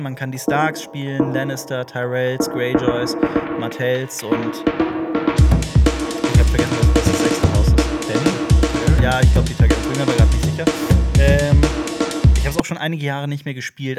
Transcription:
0.11 ride
0.35 ride
0.48 snare
0.59 ride
0.83 ride
1.07 ride
1.20 snare
1.30 ride
1.43 ride
1.54 ride
1.78 ride
2.02 ride
2.16 ride
2.27 ride
2.40 snare
2.51 ride
2.63 ride
2.75 snare, ride
2.88 snare, ride
2.99 ride
3.23 snare, ride
3.36 snare, ride
3.47 ride
3.60 ride
3.71 ride
3.95 ride
4.19 ride
4.32 snare
4.43 ride
4.67 snare, ride
4.80 snare, ride
5.15 snare
5.27 snare
5.38 kick, ride
5.51 high conga, low conga
5.62 ride
5.75 kick
5.86 snare, ride
6.00 ride
6.11 ride
6.24 snare
6.34 kick, ride
6.47 ride
6.58 snare, ride, high conga
6.72 snare
6.82 kick, ride
6.96 snare, ride
7.05 snare, ride, low conga
7.13 snare, ride
7.20 snare, ride
7.25 snare, ride
7.31 snare, ride
7.43 snare, high conga, low conga
7.54 kick, ride
7.67 kick
7.78 snare, ride
8.02 ride
8.15 snare
8.26 snare, ride
8.50 kick, ride
8.63 snare, ride
8.74 snare
8.87 kick, ride, high conga
8.98 low conga
9.12 ride
9.22 kick, ride
9.35 high conga, low conga
9.46 ride
9.60 kick
9.70 snare, ride
9.83 ride
9.95 ride
10.08 snare
10.18 kick, ride
10.32 ride
10.43 ride, high conga
10.67 snare, ride
10.90 kick, ride, low conga
11.15 kick, ride
11.27 ride, high conga, low conga
11.39 ride
11.52 kick
11.63 snare, ride
11.87 ride
12.00 snare
12.11 ride
12.24 kick
12.36 ride

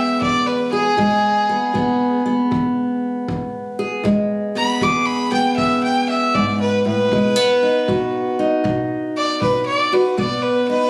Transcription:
Already playing: E2 E3 G#3 B3 G#4 E5
0.21 E2 D5, kick
0.46 B4
0.72 G#4
0.97 E2 G#3, kick
1.49 B3
1.74 E2 B3, kick
2.26 B3
2.51 E2, kick
3.28 E2, kick
3.79 G#4
4.04 E2 G#3, kick
4.55 B3 B5
4.81 E2 G#4 D6, kick
5.06 B5
5.32 B3 G5
5.56 E2 E5, kick
5.84 G5
6.09 E5
6.35 G#2 D5, kick
6.61 B4
6.86 A2 B4
7.12 B2 G#3, kick
7.36 B3
7.63 D#4
7.88 B2 F#4, kick
8.39 D#4
8.64 B2, kick
9.17 D5
9.42 B2 B4, kick
9.66 D5
9.93 F#4 B4
10.18 B2 B3 D5, kick
10.42 B4
10.68 D#4 B4

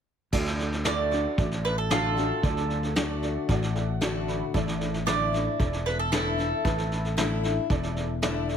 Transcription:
0.32 D2 D3 F#4 A4 D5, kick, snare, crash
0.46 snare
0.59 snare
0.72 snare
0.84 D3 A3 D4 F#4 A4 D5 C#6, snare, hi-hat pedal
1.11 D4 F#4, snare
1.38 A1 A2 F#4 A4 D5, kick, snare
1.51 snare
1.64 B4, snare
1.78 A4
1.90 D3 F#3 A3 D4 F4 F#4 A4 D5, snare, hi-hat pedal
2.17 D4 F#4, snare
2.43 D2 D3 F#3 A4 D5, kick, snare
2.57 snare
2.70 snare
2.83 snare
2.96 D3 A3 D4 F#4 A4 D5, snare, hi-hat pedal
3.22 D5, snare
3.49 A1 A2 F#4 A4 D5 F#5, kick, snare
3.62 snare
3.75 F#5, snare
4.01 D3 A3 D4 F#4 A4 D5 A5, snare, hi-hat pedal
4.28 B5, snare
4.54 A1 A2 E4 A4 D5, kick, snare
4.68 snare
4.81 snare
4.94 snare
5.06 D3 A3 D4 E4 A4 D5 C#6, snare, hi-hat pedal
5.33 D4 E4, snare
5.59 E1 E2 E4 A4 D5, kick, snare
5.73 snare
5.86 B4, snare
5.99 A4
6.12 D3 A3 D4 E4 A4 B4, snare, hi-hat pedal
6.38 D4 E4, snare
6.64 A1 A2 E4 A4 B4, kick, snare
6.78 snare
6.91 snare
7.04 snare
7.17 D3 A3 D4 E4 A4 E5, snare, hi-hat pedal
7.43 D4 E4, snare
7.70 E1 E2 E4 A4 D5, kick, snare
7.83 snare
7.96 snare
8.22 D3 A3 D4 E4 A4 D5, snare, hi-hat pedal
8.49 D4 E4, snare

